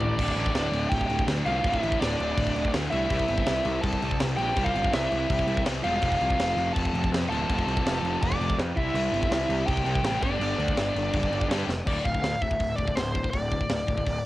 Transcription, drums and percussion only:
0.01 floor tom medium
0.19 kick loud
0.19 crash loud
0.19 crash medium
0.28 kick medium
0.37 crash medium
0.46 kick medium
0.55 snare loud
0.55 crash medium
0.73 crash medium
0.92 kick loud
0.92 crash medium
1.01 kick medium
1.10 crash medium
1.19 kick medium
1.28 snare loud
1.28 crash medium
1.46 crash medium
1.64 kick loud
1.64 crash medium
1.74 kick medium
1.83 crash medium
1.92 kick medium
2.02 snare loud
2.02 crash medium
2.20 crash medium
2.38 kick loud
2.38 crash medium
2.47 kick medium
2.56 crash medium
2.65 kick medium
2.73 snare loud
2.73 crash medium
2.92 crash medium
3.10 kick loud
3.10 crash medium
3.19 kick medium
3.28 crash medium
3.38 kick medium
3.46 snare loud
3.46 crash medium
3.65 crash medium
3.83 kick loud
3.83 crash medium
3.93 kick medium
4.02 crash medium
4.11 kick medium
4.20 snare loud
4.20 crash medium
4.38 crash medium
4.56 kick loud
4.56 crash medium
4.66 kick medium
4.75 crash medium
4.84 kick loud
4.93 snare loud
4.93 crash medium
5.12 crash medium
5.30 kick loud
5.30 crash medium
5.39 kick medium
5.48 crash medium
5.57 kick loud
5.66 snare loud
5.66 crash medium
5.84 crash medium
6.02 kick loud
6.02 crash medium
6.12 kick medium
6.21 crash medium
6.30 kick medium
6.40 snare loud
6.40 crash medium
6.58 crash medium
6.76 kick loud
6.76 crash medium
6.85 kick medium
6.95 crash medium
7.04 kick medium
7.14 snare loud
7.14 crash medium
7.32 crash medium
7.50 kick loud
7.50 crash medium
7.59 kick medium
7.68 crash medium
7.77 kick loud
7.86 snare loud
7.86 crash medium
8.05 crash medium
8.23 kick loud
8.23 crash medium
8.32 kick medium
8.41 crash medium
8.50 kick medium
8.59 snare loud
8.59 crash medium
8.77 kick loud
8.77 crash medium
8.95 crash loud
9.14 crash medium
9.23 kick medium
9.32 snare loud
9.32 crash medium
9.50 crash medium
9.68 kick loud
9.68 crash medium
9.77 kick medium
9.86 crash medium
9.96 kick medium
10.04 snare loud
10.04 crash medium
10.23 kick loud
10.23 crash medium
10.41 crash medium
10.60 crash medium
10.68 kick medium
10.77 snare loud
10.77 crash medium
10.96 crash medium
11.13 kick loud
11.13 crash medium
11.23 kick medium
11.33 crash medium
11.41 kick medium
11.51 snare loud
11.51 crash medium
11.69 snare medium
11.87 kick loud
11.87 crash loud
12.05 kick medium
12.14 kick medium
12.23 snare loud
12.23 open hi-hat medium
12.42 kick medium
12.51 kick medium
12.60 kick medium
12.60 open hi-hat medium
12.78 kick medium
12.87 kick medium
12.96 snare loud
12.96 open hi-hat medium
13.15 kick medium
13.24 kick medium
13.33 kick loud
13.33 open hi-hat medium
13.52 kick medium
13.61 kick medium
13.69 snare loud
13.69 open hi-hat medium
13.88 kick medium
13.97 kick medium
14.06 kick medium
14.06 open hi-hat medium

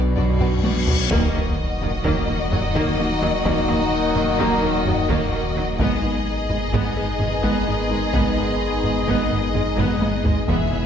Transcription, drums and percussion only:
0.17 taiko low-mid medium
0.41 taiko low-mid medium
0.64 taiko high medium
0.87 taiko low medium
1.11 taiko loud
1.81 taiko low-mid medium
2.05 taiko medium
2.52 taiko low-mid medium
2.75 taiko medium
3.23 taiko rim soft
3.45 taiko loud
3.69 taiko rim soft
4.16 taiko low-mid medium
4.39 taiko medium
4.63 taiko rim soft
4.86 taiko low-mid medium
5.09 taiko medium
5.79 taiko loud
6.50 taiko low-mid medium
6.73 taiko medium
7.20 taiko low-mid medium
7.43 taiko medium
8.14 taiko loud
8.84 taiko low-mid medium
9.07 taiko medium
9.55 taiko low-mid medium
9.78 taiko low-mid medium
10.02 taiko high medium
10.25 taiko low medium
10.49 taiko medium

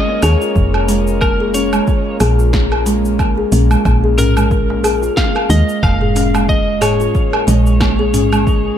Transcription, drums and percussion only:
0.22 open hi-hat medium
0.22 low woodblock medium
0.22 shaker medium
0.42 shaker soft
0.56 kick loud
0.56 shaker soft
0.74 low woodblock medium
0.88 open hi-hat medium
0.88 shaker medium
1.07 shaker soft
1.21 kick loud
1.21 low woodblock medium
1.21 shaker soft
1.54 open hi-hat medium
1.54 shaker medium
1.73 low woodblock medium
1.73 shaker soft
1.87 kick loud
1.87 shaker soft
2.20 open hi-hat medium
2.20 low woodblock medium
2.20 shaker medium
2.39 shaker soft
2.53 kick loud
2.53 snare medium
2.53 shaker soft
2.72 low woodblock medium
2.86 open hi-hat medium
2.86 shaker medium
3.05 shaker soft
3.19 kick loud
3.19 low woodblock medium
3.19 shaker soft
3.52 open hi-hat medium
3.52 shaker medium
3.71 low woodblock medium
3.71 shaker soft
3.85 kick loud
3.85 low woodblock medium
3.85 shaker soft
4.18 open hi-hat medium
4.18 darbuka ka soft
4.18 darbuka tek medium
4.18 darbuka dum loud
4.18 shaker medium
4.37 low woodblock medium
4.37 shaker soft
4.51 kick loud
4.51 shaker soft
4.70 darbuka tek medium
4.84 open hi-hat medium
4.84 darbuka ka soft
4.84 low woodblock medium
4.84 shaker medium
5.02 darbuka ka soft
5.02 shaker soft
5.17 kick loud
5.17 snare medium
5.17 shaker soft
5.36 low woodblock medium
5.50 open hi-hat medium
5.50 shaker medium
5.69 shaker soft
5.83 kick loud
5.83 darbuka tek medium
5.83 low woodblock medium
5.83 shaker soft
6.01 darbuka dum medium
6.16 open hi-hat medium
6.16 darbuka tek medium
6.16 shaker medium
6.34 darbuka tek medium
6.34 low woodblock medium
6.34 shaker soft
6.49 kick loud
6.49 shaker soft
6.82 open hi-hat medium
6.82 darbuka ka soft
6.82 darbuka dum medium
6.82 low woodblock medium
6.82 shaker medium
7.01 shaker soft
7.15 kick loud
7.15 shaker soft
7.33 darbuka tek medium
7.33 low woodblock medium
7.48 open hi-hat medium
7.48 darbuka ka medium
7.48 shaker medium
7.66 darbuka ka soft
7.66 shaker soft
7.81 kick loud
7.81 snare medium
7.81 low woodblock medium
7.81 shaker soft
8.14 open hi-hat medium
8.14 darbuka dum medium
8.14 shaker medium
8.33 low woodblock medium
8.33 shaker soft
8.47 kick loud
8.47 shaker soft

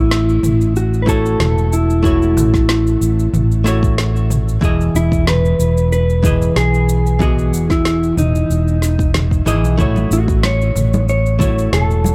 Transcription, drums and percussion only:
0.11 snare loud
0.11 cabasa soft
0.29 cabasa soft
0.43 mid tom medium
0.43 cabasa medium
0.61 cabasa soft
0.76 cabasa soft
0.94 cabasa soft
1.07 kick loud
1.07 cabasa medium
1.26 cabasa soft
1.40 snare medium
1.40 mid tom medium
1.40 cabasa soft
1.58 cabasa soft
1.73 cabasa medium
1.90 cabasa soft
2.04 kick loud
2.04 cabasa soft
2.22 cabasa soft
2.37 mid tom medium
2.37 cabasa medium
2.54 kick loud
2.54 snare soft
2.54 cabasa soft
2.69 snare loud
2.69 cabasa soft
2.87 cabasa soft
3.02 cabasa medium
3.19 cabasa soft
3.34 mid tom medium
3.34 cabasa soft
3.52 cabasa soft
3.66 snare soft
3.66 cabasa medium
3.83 kick loud
3.83 cabasa soft
3.98 snare medium
3.98 cabasa soft
4.16 cabasa soft
4.30 mid tom medium
4.30 cabasa medium
4.49 cabasa soft
4.62 kick loud
4.62 cabasa soft
4.81 cabasa soft
4.96 cabasa medium
5.12 kick loud
5.12 cabasa soft
5.27 snare loud
5.27 mid tom medium
5.27 cabasa soft
5.45 cabasa soft
5.60 cabasa medium
5.77 cabasa soft
5.92 cabasa soft
6.10 cabasa soft
6.24 kick loud
6.24 mid tom medium
6.24 cabasa medium
6.42 cabasa soft
6.56 snare medium
6.56 cabasa soft
6.74 cabasa soft
6.89 cabasa medium
7.06 cabasa soft
7.20 kick loud
7.20 mid tom medium
7.20 cabasa soft
7.39 cabasa soft
7.54 cabasa medium
7.70 kick loud
7.70 snare soft
7.70 cabasa soft
7.85 snare loud
7.85 cabasa soft
8.03 cabasa soft
8.17 mid tom medium
8.17 cabasa medium
8.35 cabasa soft
8.51 cabasa soft
8.68 cabasa soft
8.82 snare soft
8.82 cabasa medium
8.99 kick loud
8.99 cabasa soft
9.14 snare medium
9.14 mid tom medium
9.14 cabasa soft
9.31 kick medium
9.31 cabasa soft
9.47 cabasa medium
9.65 cabasa soft
9.79 kick loud
9.79 mid tom medium
9.79 cabasa soft
9.96 high conga medium
9.96 cabasa soft
10.12 cabasa medium
10.28 kick loud
10.28 cabasa soft
10.43 snare medium
10.43 high conga medium
10.43 cabasa soft
10.61 cabasa soft
10.76 mid tom medium
10.76 cabasa medium
10.94 high conga loud
10.94 cabasa soft
11.09 cabasa soft
11.26 cabasa soft
11.40 kick medium
11.40 high conga medium
11.40 low conga medium
11.40 cabasa medium
11.59 cabasa soft
11.73 snare medium
11.73 mid tom medium
11.73 cabasa soft
11.91 cabasa soft
12.04 high conga loud
12.04 cabasa medium

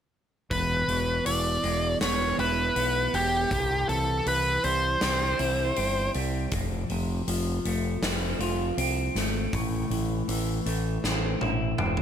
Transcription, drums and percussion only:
0.51 kick medium
0.51 open hi-hat medium
0.89 open hi-hat soft
1.26 open hi-hat medium
1.64 open hi-hat soft
2.01 snare medium
2.01 open hi-hat medium
2.39 open hi-hat soft
2.76 open hi-hat medium
3.14 open hi-hat soft
3.51 kick loud
3.51 open hi-hat medium
3.89 open hi-hat soft
4.26 open hi-hat medium
4.64 open hi-hat soft
5.01 snare medium
5.01 open hi-hat medium
5.39 open hi-hat soft
5.76 open hi-hat medium
6.14 open hi-hat soft
6.51 kick loud
6.51 open hi-hat medium
6.89 open hi-hat soft
7.28 open hi-hat medium
7.65 open hi-hat soft
8.02 snare medium
8.02 open hi-hat medium
8.40 open hi-hat soft
8.78 open hi-hat medium
9.16 snare soft
9.16 open hi-hat soft
9.53 kick medium
9.53 open hi-hat medium
9.91 open hi-hat soft
10.29 open hi-hat medium
10.66 open hi-hat soft
11.04 snare soft
11.41 high tom medium
11.78 mid tom medium
11.97 mid tom medium

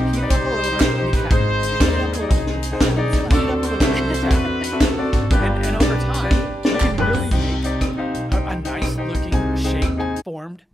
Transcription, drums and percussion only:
0.13 closed hi-hat medium
0.13 tambourine medium
0.30 kick loud
0.30 closed hi-hat loud
0.30 tambourine medium
0.63 closed hi-hat medium
0.63 tambourine medium
0.80 kick medium
0.80 snare loud
0.80 clap loud
0.80 closed hi-hat medium
0.80 tambourine loud
1.13 kick medium
1.13 snare soft
1.13 closed hi-hat medium
1.13 tambourine medium
1.30 kick loud
1.30 closed hi-hat medium
1.30 tambourine medium
1.63 closed hi-hat medium
1.63 tambourine medium
1.80 kick medium
1.80 snare loud
1.80 clap loud
1.80 closed hi-hat loud
1.80 tambourine loud
2.13 closed hi-hat medium
2.13 tambourine medium
2.31 kick loud
2.31 closed hi-hat medium
2.31 tambourine medium
2.47 snare soft
2.63 closed hi-hat medium
2.63 tambourine medium
2.81 kick medium
2.81 snare loud
2.81 clap loud
2.81 closed hi-hat medium
2.81 tambourine loud
3.13 kick medium
3.13 snare soft
3.13 closed hi-hat medium
3.13 tambourine medium
3.30 kick loud
3.30 closed hi-hat medium
3.30 tambourine medium
3.63 closed hi-hat medium
3.63 tambourine medium
3.80 kick medium
3.80 snare loud
3.80 clap loud
3.80 closed hi-hat medium
3.80 tambourine medium
4.14 closed hi-hat medium
4.14 tambourine medium
4.31 kick loud
4.31 closed hi-hat loud
4.31 tambourine medium
4.64 closed hi-hat medium
4.64 tambourine medium
4.81 kick medium
4.81 snare loud
4.81 clap medium
4.81 closed hi-hat medium
4.81 tambourine loud
5.13 kick medium
5.13 snare soft
5.13 closed hi-hat medium
5.13 tambourine medium
5.31 kick loud
5.31 closed hi-hat medium
5.31 tambourine medium
5.63 closed hi-hat medium
5.63 tambourine medium
5.80 kick medium
5.80 snare loud
5.80 clap medium
5.80 closed hi-hat loud
5.80 tambourine medium
6.14 closed hi-hat medium
6.14 tambourine medium
6.31 kick loud
6.31 snare medium
6.31 tambourine medium
6.63 snare medium
6.63 tambourine medium
6.80 kick medium
6.80 clap loud
6.80 mid tom medium
6.80 tambourine medium
6.98 floor tom loud
7.13 floor tom loud
7.13 tambourine medium
7.31 kick medium
7.31 crash medium
7.64 closed hi-hat medium
7.81 kick medium
7.81 cross-stick loud
7.81 closed hi-hat medium
8.14 closed hi-hat medium
8.32 kick loud
8.32 closed hi-hat medium
8.49 cross-stick soft
8.65 closed hi-hat medium
8.82 kick medium
8.82 cross-stick loud
8.82 closed hi-hat medium
9.15 kick medium
9.15 closed hi-hat medium
9.32 kick medium
9.32 closed hi-hat medium
9.64 closed hi-hat medium
9.82 kick medium
9.82 cross-stick medium
9.82 closed hi-hat medium
10.16 closed hi-hat soft

